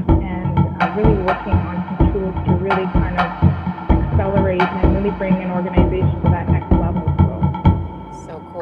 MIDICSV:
0, 0, Header, 1, 3, 480
1, 0, Start_track
1, 0, Tempo, 475059
1, 92, Time_signature, 4, 2, 24, 8
1, 4412, Tempo, 467654
1, 8764, End_track
2, 0, Start_track
2, 0, Title_t, "Taiko and cinematic ensemble drums"
2, 83, Note_on_c, 9, 47, 72
2, 85, Note_on_c, 9, 48, 64
2, 89, Note_on_c, 9, 41, 93
2, 95, Note_on_c, 9, 45, 83
2, 184, Note_off_c, 9, 47, 0
2, 186, Note_off_c, 9, 48, 0
2, 190, Note_off_c, 9, 41, 0
2, 196, Note_off_c, 9, 45, 0
2, 211, Note_on_c, 9, 48, 15
2, 312, Note_off_c, 9, 48, 0
2, 333, Note_on_c, 9, 48, 44
2, 434, Note_off_c, 9, 48, 0
2, 445, Note_on_c, 9, 47, 59
2, 453, Note_on_c, 9, 48, 18
2, 454, Note_on_c, 9, 45, 55
2, 546, Note_off_c, 9, 47, 0
2, 554, Note_off_c, 9, 48, 0
2, 555, Note_off_c, 9, 45, 0
2, 574, Note_on_c, 9, 47, 92
2, 578, Note_on_c, 9, 45, 84
2, 579, Note_on_c, 9, 48, 58
2, 675, Note_off_c, 9, 47, 0
2, 679, Note_off_c, 9, 45, 0
2, 680, Note_off_c, 9, 48, 0
2, 707, Note_on_c, 9, 48, 19
2, 808, Note_off_c, 9, 48, 0
2, 815, Note_on_c, 9, 37, 58
2, 822, Note_off_c, 9, 37, 0
2, 822, Note_on_c, 9, 37, 66
2, 826, Note_on_c, 9, 48, 45
2, 923, Note_off_c, 9, 37, 0
2, 927, Note_off_c, 9, 48, 0
2, 949, Note_on_c, 9, 48, 35
2, 1050, Note_off_c, 9, 48, 0
2, 1051, Note_on_c, 9, 41, 86
2, 1051, Note_on_c, 9, 47, 93
2, 1060, Note_on_c, 9, 45, 87
2, 1068, Note_on_c, 9, 48, 53
2, 1152, Note_off_c, 9, 41, 0
2, 1152, Note_off_c, 9, 47, 0
2, 1161, Note_off_c, 9, 45, 0
2, 1169, Note_off_c, 9, 48, 0
2, 1193, Note_on_c, 9, 48, 17
2, 1294, Note_off_c, 9, 48, 0
2, 1294, Note_on_c, 9, 37, 67
2, 1295, Note_off_c, 9, 37, 0
2, 1295, Note_on_c, 9, 37, 57
2, 1306, Note_on_c, 9, 48, 34
2, 1396, Note_off_c, 9, 37, 0
2, 1407, Note_off_c, 9, 48, 0
2, 1441, Note_on_c, 9, 48, 19
2, 1534, Note_on_c, 9, 47, 77
2, 1542, Note_off_c, 9, 48, 0
2, 1542, Note_on_c, 9, 45, 92
2, 1555, Note_on_c, 9, 48, 65
2, 1635, Note_off_c, 9, 47, 0
2, 1643, Note_off_c, 9, 45, 0
2, 1656, Note_off_c, 9, 48, 0
2, 1685, Note_on_c, 9, 48, 17
2, 1786, Note_off_c, 9, 48, 0
2, 1793, Note_on_c, 9, 48, 45
2, 1894, Note_off_c, 9, 48, 0
2, 1916, Note_on_c, 9, 48, 20
2, 2014, Note_on_c, 9, 47, 76
2, 2015, Note_on_c, 9, 45, 90
2, 2017, Note_off_c, 9, 48, 0
2, 2021, Note_on_c, 9, 41, 88
2, 2032, Note_on_c, 9, 48, 54
2, 2115, Note_off_c, 9, 47, 0
2, 2116, Note_off_c, 9, 45, 0
2, 2122, Note_off_c, 9, 41, 0
2, 2133, Note_off_c, 9, 48, 0
2, 2272, Note_on_c, 9, 48, 45
2, 2366, Note_on_c, 9, 47, 60
2, 2373, Note_off_c, 9, 48, 0
2, 2378, Note_on_c, 9, 45, 50
2, 2387, Note_on_c, 9, 48, 18
2, 2467, Note_off_c, 9, 47, 0
2, 2479, Note_off_c, 9, 45, 0
2, 2488, Note_off_c, 9, 48, 0
2, 2489, Note_on_c, 9, 47, 81
2, 2502, Note_on_c, 9, 45, 84
2, 2508, Note_on_c, 9, 48, 62
2, 2590, Note_off_c, 9, 47, 0
2, 2603, Note_off_c, 9, 45, 0
2, 2609, Note_off_c, 9, 48, 0
2, 2635, Note_on_c, 9, 48, 19
2, 2732, Note_on_c, 9, 37, 68
2, 2736, Note_off_c, 9, 48, 0
2, 2737, Note_off_c, 9, 37, 0
2, 2737, Note_on_c, 9, 37, 65
2, 2754, Note_on_c, 9, 48, 49
2, 2838, Note_off_c, 9, 37, 0
2, 2855, Note_off_c, 9, 48, 0
2, 2872, Note_on_c, 9, 48, 42
2, 2973, Note_off_c, 9, 48, 0
2, 2974, Note_on_c, 9, 47, 87
2, 2979, Note_on_c, 9, 45, 88
2, 2980, Note_on_c, 9, 41, 81
2, 2993, Note_on_c, 9, 48, 64
2, 3075, Note_off_c, 9, 47, 0
2, 3080, Note_off_c, 9, 45, 0
2, 3081, Note_off_c, 9, 41, 0
2, 3094, Note_off_c, 9, 48, 0
2, 3110, Note_on_c, 9, 48, 19
2, 3211, Note_off_c, 9, 48, 0
2, 3213, Note_on_c, 9, 37, 63
2, 3226, Note_off_c, 9, 37, 0
2, 3226, Note_on_c, 9, 37, 69
2, 3230, Note_on_c, 9, 48, 47
2, 3327, Note_off_c, 9, 37, 0
2, 3331, Note_off_c, 9, 48, 0
2, 3455, Note_on_c, 9, 47, 98
2, 3459, Note_on_c, 9, 45, 100
2, 3461, Note_on_c, 9, 48, 65
2, 3557, Note_off_c, 9, 47, 0
2, 3560, Note_off_c, 9, 45, 0
2, 3562, Note_off_c, 9, 48, 0
2, 3585, Note_on_c, 9, 48, 23
2, 3686, Note_off_c, 9, 48, 0
2, 3702, Note_on_c, 9, 48, 50
2, 3803, Note_off_c, 9, 48, 0
2, 3823, Note_on_c, 9, 48, 23
2, 3924, Note_off_c, 9, 48, 0
2, 3933, Note_on_c, 9, 47, 67
2, 3934, Note_on_c, 9, 41, 92
2, 3937, Note_on_c, 9, 45, 69
2, 3940, Note_on_c, 9, 48, 69
2, 4034, Note_off_c, 9, 47, 0
2, 4035, Note_off_c, 9, 41, 0
2, 4038, Note_off_c, 9, 45, 0
2, 4041, Note_off_c, 9, 48, 0
2, 4050, Note_on_c, 9, 47, 65
2, 4054, Note_on_c, 9, 48, 19
2, 4065, Note_on_c, 9, 45, 68
2, 4151, Note_off_c, 9, 47, 0
2, 4155, Note_off_c, 9, 48, 0
2, 4161, Note_on_c, 9, 47, 91
2, 4166, Note_off_c, 9, 45, 0
2, 4183, Note_on_c, 9, 45, 89
2, 4262, Note_off_c, 9, 47, 0
2, 4284, Note_off_c, 9, 45, 0
2, 4301, Note_on_c, 9, 48, 23
2, 4402, Note_off_c, 9, 48, 0
2, 4406, Note_on_c, 9, 47, 91
2, 4411, Note_on_c, 9, 48, 77
2, 4426, Note_on_c, 9, 45, 101
2, 4509, Note_off_c, 9, 47, 0
2, 4513, Note_off_c, 9, 48, 0
2, 4528, Note_off_c, 9, 45, 0
2, 4535, Note_on_c, 9, 48, 23
2, 4638, Note_off_c, 9, 48, 0
2, 4648, Note_on_c, 9, 37, 69
2, 4658, Note_on_c, 9, 48, 52
2, 4663, Note_off_c, 9, 37, 0
2, 4663, Note_on_c, 9, 37, 69
2, 4761, Note_off_c, 9, 48, 0
2, 4765, Note_off_c, 9, 37, 0
2, 4775, Note_on_c, 9, 48, 44
2, 4878, Note_off_c, 9, 48, 0
2, 4889, Note_on_c, 9, 41, 99
2, 4892, Note_on_c, 9, 47, 106
2, 4899, Note_on_c, 9, 48, 65
2, 4905, Note_on_c, 9, 45, 97
2, 4992, Note_off_c, 9, 41, 0
2, 4995, Note_off_c, 9, 47, 0
2, 5001, Note_off_c, 9, 48, 0
2, 5008, Note_off_c, 9, 45, 0
2, 5133, Note_on_c, 9, 48, 50
2, 5235, Note_off_c, 9, 48, 0
2, 5258, Note_on_c, 9, 48, 24
2, 5361, Note_off_c, 9, 48, 0
2, 5370, Note_on_c, 9, 48, 76
2, 5473, Note_off_c, 9, 48, 0
2, 5502, Note_on_c, 9, 48, 24
2, 5604, Note_off_c, 9, 48, 0
2, 5618, Note_on_c, 9, 48, 57
2, 5720, Note_off_c, 9, 48, 0
2, 5744, Note_on_c, 9, 48, 23
2, 5847, Note_off_c, 9, 48, 0
2, 5850, Note_on_c, 9, 48, 76
2, 5851, Note_on_c, 9, 47, 98
2, 5855, Note_on_c, 9, 41, 107
2, 5867, Note_on_c, 9, 45, 97
2, 5952, Note_off_c, 9, 48, 0
2, 5954, Note_off_c, 9, 47, 0
2, 5958, Note_off_c, 9, 41, 0
2, 5969, Note_off_c, 9, 45, 0
2, 5977, Note_on_c, 9, 48, 20
2, 6080, Note_off_c, 9, 48, 0
2, 6093, Note_on_c, 9, 48, 53
2, 6098, Note_on_c, 9, 47, 94
2, 6108, Note_on_c, 9, 45, 94
2, 6196, Note_off_c, 9, 48, 0
2, 6201, Note_off_c, 9, 47, 0
2, 6211, Note_off_c, 9, 45, 0
2, 6219, Note_on_c, 9, 48, 21
2, 6322, Note_off_c, 9, 48, 0
2, 6333, Note_on_c, 9, 48, 75
2, 6339, Note_on_c, 9, 47, 103
2, 6344, Note_on_c, 9, 45, 105
2, 6435, Note_off_c, 9, 48, 0
2, 6441, Note_off_c, 9, 47, 0
2, 6447, Note_off_c, 9, 45, 0
2, 6460, Note_on_c, 9, 48, 22
2, 6563, Note_off_c, 9, 48, 0
2, 6576, Note_on_c, 9, 47, 92
2, 6579, Note_on_c, 9, 48, 57
2, 6586, Note_on_c, 9, 45, 92
2, 6678, Note_off_c, 9, 47, 0
2, 6681, Note_off_c, 9, 48, 0
2, 6689, Note_off_c, 9, 45, 0
2, 6818, Note_on_c, 9, 47, 73
2, 6818, Note_on_c, 9, 48, 70
2, 6820, Note_on_c, 9, 41, 100
2, 6822, Note_on_c, 9, 45, 59
2, 6920, Note_off_c, 9, 47, 0
2, 6920, Note_off_c, 9, 48, 0
2, 6922, Note_off_c, 9, 41, 0
2, 6925, Note_off_c, 9, 45, 0
2, 6938, Note_on_c, 9, 47, 75
2, 6946, Note_on_c, 9, 48, 23
2, 6952, Note_on_c, 9, 45, 70
2, 7041, Note_off_c, 9, 47, 0
2, 7048, Note_off_c, 9, 48, 0
2, 7054, Note_off_c, 9, 45, 0
2, 7062, Note_on_c, 9, 48, 54
2, 7165, Note_off_c, 9, 48, 0
2, 7180, Note_on_c, 9, 47, 69
2, 7188, Note_on_c, 9, 45, 66
2, 7190, Note_on_c, 9, 48, 23
2, 7283, Note_off_c, 9, 47, 0
2, 7291, Note_off_c, 9, 45, 0
2, 7293, Note_off_c, 9, 48, 0
2, 7303, Note_on_c, 9, 47, 92
2, 7308, Note_on_c, 9, 45, 106
2, 7310, Note_on_c, 9, 48, 74
2, 7406, Note_off_c, 9, 47, 0
2, 7411, Note_off_c, 9, 45, 0
2, 7412, Note_off_c, 9, 48, 0
2, 7431, Note_on_c, 9, 48, 26
2, 7534, Note_off_c, 9, 48, 0
2, 7541, Note_on_c, 9, 47, 80
2, 7553, Note_on_c, 9, 48, 61
2, 7556, Note_on_c, 9, 45, 73
2, 7644, Note_off_c, 9, 47, 0
2, 7656, Note_off_c, 9, 48, 0
2, 7658, Note_off_c, 9, 45, 0
2, 7674, Note_on_c, 9, 48, 24
2, 7776, Note_off_c, 9, 48, 0
2, 7782, Note_on_c, 9, 47, 98
2, 7784, Note_on_c, 9, 41, 73
2, 7790, Note_on_c, 9, 48, 73
2, 7791, Note_on_c, 9, 45, 117
2, 7885, Note_off_c, 9, 47, 0
2, 7886, Note_off_c, 9, 41, 0
2, 7893, Note_off_c, 9, 45, 0
2, 7893, Note_off_c, 9, 48, 0
2, 8764, End_track
3, 0, Start_track
3, 0, Title_t, "Drums"
3, 90, Note_on_c, 9, 76, 45
3, 191, Note_off_c, 9, 76, 0
3, 326, Note_on_c, 9, 76, 29
3, 427, Note_off_c, 9, 76, 0
3, 452, Note_on_c, 9, 76, 39
3, 553, Note_off_c, 9, 76, 0
3, 576, Note_on_c, 9, 76, 49
3, 677, Note_off_c, 9, 76, 0
3, 812, Note_on_c, 9, 76, 38
3, 913, Note_off_c, 9, 76, 0
3, 937, Note_on_c, 9, 76, 35
3, 1038, Note_off_c, 9, 76, 0
3, 1056, Note_on_c, 9, 76, 49
3, 1158, Note_off_c, 9, 76, 0
3, 1299, Note_on_c, 9, 76, 36
3, 1400, Note_off_c, 9, 76, 0
3, 1418, Note_on_c, 9, 76, 33
3, 1519, Note_off_c, 9, 76, 0
3, 1534, Note_on_c, 9, 76, 43
3, 1635, Note_off_c, 9, 76, 0
3, 1780, Note_on_c, 9, 76, 36
3, 1881, Note_off_c, 9, 76, 0
3, 1898, Note_on_c, 9, 76, 36
3, 1999, Note_off_c, 9, 76, 0
3, 2023, Note_on_c, 9, 76, 45
3, 2124, Note_off_c, 9, 76, 0
3, 2262, Note_on_c, 9, 76, 32
3, 2363, Note_off_c, 9, 76, 0
3, 2390, Note_on_c, 9, 76, 41
3, 2491, Note_off_c, 9, 76, 0
3, 2510, Note_on_c, 9, 76, 44
3, 2611, Note_off_c, 9, 76, 0
3, 2747, Note_on_c, 9, 76, 32
3, 2849, Note_off_c, 9, 76, 0
3, 2874, Note_on_c, 9, 76, 37
3, 2975, Note_off_c, 9, 76, 0
3, 2988, Note_on_c, 9, 76, 45
3, 3089, Note_off_c, 9, 76, 0
3, 3230, Note_on_c, 9, 76, 39
3, 3331, Note_off_c, 9, 76, 0
3, 3348, Note_on_c, 9, 76, 37
3, 3449, Note_off_c, 9, 76, 0
3, 3458, Note_on_c, 9, 76, 36
3, 3559, Note_off_c, 9, 76, 0
3, 3702, Note_on_c, 9, 76, 38
3, 3803, Note_off_c, 9, 76, 0
3, 3816, Note_on_c, 9, 76, 36
3, 3917, Note_off_c, 9, 76, 0
3, 3941, Note_on_c, 9, 76, 51
3, 4042, Note_off_c, 9, 76, 0
3, 4180, Note_on_c, 9, 76, 36
3, 4281, Note_off_c, 9, 76, 0
3, 4297, Note_on_c, 9, 76, 41
3, 4398, Note_off_c, 9, 76, 0
3, 4418, Note_on_c, 9, 76, 56
3, 4521, Note_off_c, 9, 76, 0
3, 4659, Note_on_c, 9, 76, 36
3, 4761, Note_off_c, 9, 76, 0
3, 4778, Note_on_c, 9, 76, 39
3, 4880, Note_off_c, 9, 76, 0
3, 4900, Note_on_c, 9, 76, 49
3, 5003, Note_off_c, 9, 76, 0
3, 5145, Note_on_c, 9, 76, 41
3, 5247, Note_off_c, 9, 76, 0
3, 5268, Note_on_c, 9, 76, 35
3, 5371, Note_off_c, 9, 76, 0
3, 5389, Note_on_c, 9, 76, 46
3, 5491, Note_off_c, 9, 76, 0
3, 5637, Note_on_c, 9, 76, 35
3, 5740, Note_off_c, 9, 76, 0
3, 5752, Note_on_c, 9, 76, 38
3, 5855, Note_off_c, 9, 76, 0
3, 5872, Note_on_c, 9, 76, 51
3, 5975, Note_off_c, 9, 76, 0
3, 6110, Note_on_c, 9, 76, 37
3, 6213, Note_off_c, 9, 76, 0
3, 6354, Note_on_c, 9, 76, 51
3, 6457, Note_off_c, 9, 76, 0
3, 6598, Note_on_c, 9, 76, 41
3, 6700, Note_off_c, 9, 76, 0
3, 6719, Note_on_c, 9, 76, 39
3, 6821, Note_off_c, 9, 76, 0
3, 6843, Note_on_c, 9, 76, 52
3, 6945, Note_off_c, 9, 76, 0
3, 7078, Note_on_c, 9, 76, 44
3, 7181, Note_off_c, 9, 76, 0
3, 7193, Note_on_c, 9, 76, 44
3, 7296, Note_off_c, 9, 76, 0
3, 7306, Note_on_c, 9, 76, 55
3, 7409, Note_off_c, 9, 76, 0
3, 7556, Note_on_c, 9, 76, 50
3, 7659, Note_off_c, 9, 76, 0
3, 7673, Note_on_c, 9, 76, 51
3, 7776, Note_off_c, 9, 76, 0
3, 7786, Note_on_c, 9, 76, 77
3, 7888, Note_off_c, 9, 76, 0
3, 8764, End_track
0, 0, End_of_file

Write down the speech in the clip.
and uh, really working on some tools to really kind of accelerate and really bring an organization to that next level. So so cool.